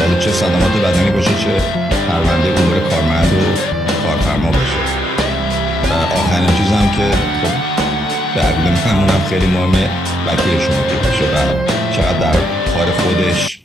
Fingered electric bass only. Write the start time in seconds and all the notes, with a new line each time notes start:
Already playing: F2
0.60 A2
0.94 C2
1.25 A2
1.75 F3
1.91 G2
2.57 G2
3.22 D2
3.72 E2
4.20 A1
4.37 B1
4.53 C2
5.18 C2
5.83 E2
6.16 G2
6.49 E2
6.97 C2
7.13 D2
7.79 D2
8.43 A1
8.92 C2
9.73 F2
10.39 F2
11.04 A2
11.36 C2
11.69 A2
12.19 F3
12.34 G2
13.00 G2